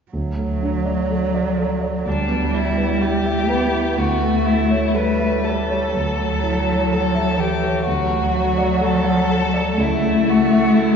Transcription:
0.12 grand piano D2, cello F#3
0.37 grand piano A3
0.62 grand piano D4
0.86 grand piano D5
1.10 grand piano A4
1.34 grand piano D5
1.58 grand piano A4
1.81 grand piano D5
2.05 grand piano D2, cello G3, violin D4
2.28 grand piano B3
2.53 grand piano E4, violin E4
2.77 grand piano B4
3.01 grand piano E4, violin G4
3.26 grand piano E5
3.49 cello B3, grand piano B4
3.74 grand piano E4
3.90 cello B3
3.97 grand piano D2, cello A3, violin F#4
4.22 grand piano A3
4.45 violin E4, grand piano E4
4.70 grand piano C#5
4.95 cello G3, grand piano A4, violin B4
5.19 grand piano E5
5.44 violin A4, grand piano A4
5.68 grand piano C#5
5.93 grand piano D2, cello F#3
6.19 grand piano A3
6.43 grand piano E4
6.67 grand piano C#5
6.91 violin A4, grand piano A4
7.15 grand piano E5
7.37 cello E3, violin G4, grand piano A4
7.63 grand piano C#5
7.85 grand piano D2, cello F#3, violin F#4
8.10 grand piano A3
8.34 grand piano F#4
8.58 grand piano D5
8.81 grand piano A4, violin A4
9.04 grand piano F#5
9.30 grand piano A4
9.54 grand piano D5
9.77 grand piano C#2, cello A3, violin E4
10.01 grand piano A3
10.26 grand piano E4, violin F#4
10.51 grand piano E5
10.74 violin E4, grand piano A4

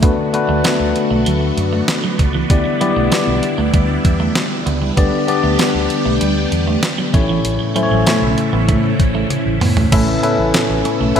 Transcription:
0.02 fingered electric bass D2, tine electric piano D3 A3 D4 F#4 B4, string machine A3 B3 D4 F#4, clean electric guitar B3, kick, closed hi-hat
0.33 tine electric piano A3 D4 F#4 B4, muted clean electric guitar stroke, closed hi-hat
0.49 fingered electric bass D2, clean electric guitar A3
0.64 clean electric guitar B3, snare, closed hi-hat, tambourine
0.80 fingered electric bass D2, muted clean electric guitar stroke
0.96 closed hi-hat
1.11 fingered electric bass B1, clean electric guitar A3
1.26 fingered electric bass D2, clean electric guitar F#3, closed hi-hat
1.57 fingered electric bass F#2, muted clean electric guitar stroke, closed hi-hat
1.73 clean electric guitar A3
1.88 snare, closed hi-hat, tambourine
2.04 clean electric guitar F#3
2.19 fingered electric bass C#2, muted clean electric guitar stroke, kick, closed hi-hat
2.34 clean electric guitar E3
2.50 fingered electric bass D2, tine electric piano D3 B3 E4 G4 D5, string machine G3 E4, kick, closed hi-hat
2.66 muted clean electric guitar stroke
2.80 clean electric guitar F#3, tine electric piano B3 E4 G4 D5, closed hi-hat
2.96 fingered electric bass B1, clean electric guitar A3
3.12 clean electric guitar B3, snare, closed hi-hat, tambourine
3.27 fingered electric bass B1
3.43 muted clean electric guitar stroke, closed hi-hat
3.58 fingered electric bass D2, clean electric guitar A3
3.74 fingered electric bass D2, clean electric guitar G3, kick, closed hi-hat
3.89 muted clean electric guitar stroke
4.05 fingered electric bass E2, kick, closed hi-hat
4.20 clean electric guitar A3
4.35 muted clean electric guitar stroke, snare, closed hi-hat, tambourine
4.66 fingered electric bass C#2, clean electric guitar B3, closed hi-hat
4.82 clean electric guitar G3
4.97 fingered electric bass D2, tine electric piano D3 B3 D4 G4 D5, clean electric guitar G3, string machine B3 G4, kick, closed hi-hat
5.28 tine electric piano B3 D4 G4 D5, muted clean electric guitar stroke, closed hi-hat
5.43 fingered electric bass D2, clean electric guitar A3
5.59 clean electric guitar B3, snare, closed hi-hat, tambourine
5.74 fingered electric bass D2, muted clean electric guitar stroke
5.90 closed hi-hat
6.05 fingered electric bass B1, clean electric guitar A3
6.21 fingered electric bass D2, clean electric guitar G3, closed hi-hat
6.52 fingered electric bass E2, muted clean electric guitar stroke, closed hi-hat
6.67 clean electric guitar A3
6.83 snare, closed hi-hat, tambourine
6.98 clean electric guitar F#3
7.13 fingered electric bass A1, tine electric piano A2 A3 C#4 E4 C#5, string machine C#3 E3 A3 E4, muted clean electric guitar stroke, kick, closed hi-hat
7.29 clean electric guitar E3
7.45 fingered electric bass A1, closed hi-hat
7.60 muted clean electric guitar stroke
7.75 clean electric guitar F#3, tine electric piano A3 C#4 E4 C5, closed hi-hat
7.83 tine electric piano C#5
7.91 fingered electric bass A1, clean electric guitar F#3
8.07 clean electric guitar A3, snare, closed hi-hat, tambourine
8.22 fingered electric bass B1
8.38 muted clean electric guitar stroke, closed hi-hat
8.53 fingered electric bass A1, clean electric guitar B3
8.69 fingered electric bass A2, clean electric guitar A3, kick, closed hi-hat
8.84 muted clean electric guitar stroke
9.00 fingered electric bass A1, kick, closed hi-hat
9.15 clean electric guitar A3
9.30 muted clean electric guitar stroke, muted fingered electric bass stroke, closed hi-hat, high tom
9.46 fingered electric bass A1
9.61 fingered electric bass A2, clean electric guitar B3, mid tom, open hi-hat
9.77 clean electric guitar A3, floor tom
9.92 fingered electric bass A1, tine electric piano A2 C#4 E4 A4 B4 E5, string machine C#3 A3 B3 E4, clean electric guitar A3, kick, closed hi-hat, crash
10.08 muted clean electric guitar stroke
10.22 clean electric guitar B3, tine electric piano C#4 E4 A4 B4 E5, closed hi-hat
10.39 fingered electric bass A1
10.54 muted clean electric guitar stroke, snare, closed hi-hat, tambourine
10.70 fingered electric bass A1
10.85 clean electric guitar C#4, closed hi-hat
11.00 fingered electric bass B1, clean electric guitar A3
11.15 fingered electric bass A1, tine electric piano C#4 E4 A4 B4 E5, muted clean electric guitar stroke, closed hi-hat

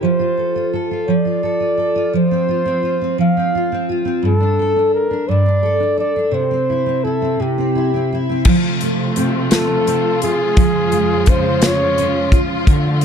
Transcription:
Already playing: steel-string acoustic guitar G4
0.02 steel-string acoustic guitar F3, flugelhorn C5
0.19 steel-string acoustic guitar F4
0.37 steel-string acoustic guitar A4
0.55 steel-string acoustic guitar F4
0.73 steel-string acoustic guitar A4
0.91 steel-string acoustic guitar F4
1.08 steel-string acoustic guitar F3, flugelhorn D5
1.25 steel-string acoustic guitar F4
1.43 steel-string acoustic guitar A4
1.60 steel-string acoustic guitar F4
1.77 steel-string acoustic guitar A4
1.96 steel-string acoustic guitar F4
2.13 steel-string acoustic guitar F3, flugelhorn C5
2.31 steel-string acoustic guitar C4
2.48 steel-string acoustic guitar F4
2.66 steel-string acoustic guitar C4
2.83 steel-string acoustic guitar F4
3.01 steel-string acoustic guitar C4
3.18 steel-string acoustic guitar F3, flugelhorn F5
3.37 steel-string acoustic guitar C4
3.55 steel-string acoustic guitar F4
3.72 steel-string acoustic guitar C4
3.89 steel-string acoustic guitar F4
4.05 steel-string acoustic guitar C4
4.22 steel-string acoustic guitar G2, flugelhorn A4
4.40 steel-string acoustic guitar D4
4.59 steel-string acoustic guitar A4
4.76 steel-string acoustic guitar D4
4.94 flugelhorn A#4
5.11 steel-string acoustic guitar D4
5.28 steel-string acoustic guitar G2, flugelhorn D5
5.46 steel-string acoustic guitar D4
5.63 steel-string acoustic guitar A4
5.80 steel-string acoustic guitar D4
5.98 steel-string acoustic guitar A4, flugelhorn D5
6.16 steel-string acoustic guitar D4
6.31 steel-string acoustic guitar C3, flugelhorn C5
6.51 steel-string acoustic guitar C4
6.70 steel-string acoustic guitar E4
6.86 steel-string acoustic guitar C4
7.04 steel-string acoustic guitar E4, flugelhorn A4
7.22 steel-string acoustic guitar C4
7.40 steel-string acoustic guitar C3, flugelhorn G4
7.58 steel-string acoustic guitar C4
7.75 steel-string acoustic guitar E4
7.94 steel-string acoustic guitar C4
8.12 steel-string acoustic guitar E4
8.29 steel-string acoustic guitar C4
8.44 string section C3 F3 A3 F4, steel-string acoustic guitar F3, kick, crash
8.81 steel-string acoustic guitar A3, closed hi-hat
9.16 steel-string acoustic guitar C4, closed hi-hat
9.51 steel-string acoustic guitar F4, flugelhorn A4, snare, closed hi-hat
9.87 steel-string acoustic guitar C4, closed hi-hat
10.22 steel-string acoustic guitar F4, flugelhorn G#4, closed hi-hat
10.55 string section F2 C#3 G#3, steel-string acoustic guitar F3, kick, closed hi-hat
10.92 steel-string acoustic guitar G#3, closed hi-hat
11.26 steel-string acoustic guitar C#4, flugelhorn C5, kick, closed hi-hat
11.62 steel-string acoustic guitar F4, snare, closed hi-hat
11.66 flugelhorn C#5
11.98 steel-string acoustic guitar C#4, closed hi-hat
12.32 steel-string acoustic guitar F4, kick, closed hi-hat
12.67 string section D3 A3, steel-string acoustic guitar D3, kick, closed hi-hat
13.01 closed hi-hat

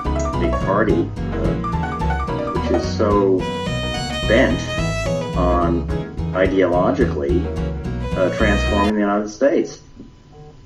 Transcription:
0.04 upright bass C#2, steel-string acoustic guitar C#3 G#3 B3 F4 G#4, honky-tonk piano F3 B3 D#4 B5
0.16 honky-tonk piano E5
0.25 honky-tonk piano D6
0.33 upright bass B1, steel-string acoustic guitar C#3 G#3 B3 F4 G#4, honky-tonk piano B5
0.43 honky-tonk piano E5
0.53 honky-tonk piano C#5
0.60 upright bass A#1, steel-string acoustic guitar C#3 G#3 B3 F4 G#4
0.89 upright bass G#1, steel-string acoustic guitar C#3 G#3 B3 F4 G#4
1.16 upright bass F#1, steel-string acoustic guitar C#3 E3 A#3 C#4 F#4
1.32 honky-tonk piano G#3 A#3 E4
1.44 upright bass A#1, steel-string acoustic guitar C#3 E3 A#3 C#4 F#4
1.64 honky-tonk piano D6
1.72 upright bass D#2, steel-string acoustic guitar C#3 E3 A#3 C#4 F#4, honky-tonk piano A5
1.83 honky-tonk piano F#5
1.92 honky-tonk piano D6
1.99 upright bass C#2, steel-string acoustic guitar C#3 E3 A#3 C#4 F#4, honky-tonk piano A5
2.10 honky-tonk piano F#5
2.20 honky-tonk piano D6
2.27 upright bass B1, steel-string acoustic guitar B2 F#3 A#3 D#4 F#4, honky-tonk piano A#3 C#4 D#4 B5
2.38 honky-tonk piano D5
2.45 honky-tonk piano D6, muted upright bass stroke
2.55 upright bass D#2, steel-string acoustic guitar B2 F#3 A#3 D#4 F#4, honky-tonk piano B5
2.66 honky-tonk piano D5
2.74 honky-tonk piano F#4 D#5
2.83 upright bass F#2, steel-string acoustic guitar B2 F#3 A#3 D#4 F#4
2.99 honky-tonk piano A#3 C#4 D#4
3.10 upright bass A#2, steel-string acoustic guitar B2 F#3 A#3 D#4 F#4
3.38 upright bass F#2, steel-string acoustic guitar B2 F#3 A#3 D#4 F#4, fiddle B4
3.65 upright bass B1, steel-string acoustic guitar B2 F#3 A#3 D#4 F#4, fiddle D#5
3.82 honky-tonk piano A#3 B3 D#4 F#4 A#4
3.94 upright bass C#2, steel-string acoustic guitar B2 F#3 A#3 D#4 F#4, fiddle F#5
4.12 fiddle D#5
4.22 upright bass B1, steel-string acoustic guitar B2 F#3 A#3 D#4 F#4
4.38 honky-tonk piano G#3 B3 D#4 E4 G#4, fiddle C#5
4.50 upright bass E1, steel-string acoustic guitar E3 B3 D#4 G#4, fiddle D#5
4.67 fiddle D#5
4.77 upright bass G#1, steel-string acoustic guitar E3 B3 D#4 G#4, fiddle E5
5.05 upright bass A#1, steel-string acoustic guitar E3 B3 D#4 G#4, fiddle C#5
5.22 fiddle B4
5.33 upright bass B1, steel-string acoustic guitar E3 B3 D#4 G#4
5.50 honky-tonk piano G#3 C#4 D#4 E4 G#4
5.61 upright bass C#2, steel-string acoustic guitar C#3 E3 D#4 G#4
5.88 upright bass D#2, steel-string acoustic guitar C#3 E3 D#4 G#4, honky-tonk piano G#3 C#4 D#4 E4 G#4
6.17 upright bass E2, steel-string acoustic guitar C#3 E3 D#4 G#4
6.33 honky-tonk piano G#3 C#4 D#4 E4 A#4
6.45 upright bass G#2, steel-string acoustic guitar C#3 E3 D#4 G#4
6.72 upright bass F#2, steel-string acoustic guitar C#3 E3 A#3 C#4 F#4
7.01 upright bass E2, steel-string acoustic guitar C#3 E3 A#3 C#4 F#4
7.29 upright bass D#2, steel-string acoustic guitar C#3 E3 A#3 C#4 F#4
7.44 honky-tonk piano A#3 C#4 E4 F#4 A#4
7.56 upright bass C#2, steel-string acoustic guitar C#3 E3 A#3 C#4 F#4
7.84 upright bass B1, steel-string acoustic guitar B2 F#3 A#3 D#4 F#4
8.01 fiddle B4
8.11 upright bass A#1, steel-string acoustic guitar B2 F#3 A#3 D#4 F#4
8.28 fiddle C#5
8.39 upright bass B1, steel-string acoustic guitar B2 F#3 A#3 D#4 F#4, fiddle D#5
8.57 honky-tonk piano A#3 B3 D#4 F#4 A#4
8.67 upright bass D#2, steel-string acoustic guitar B2 F#3 A#3 D#4 F#4
8.84 fiddle F5

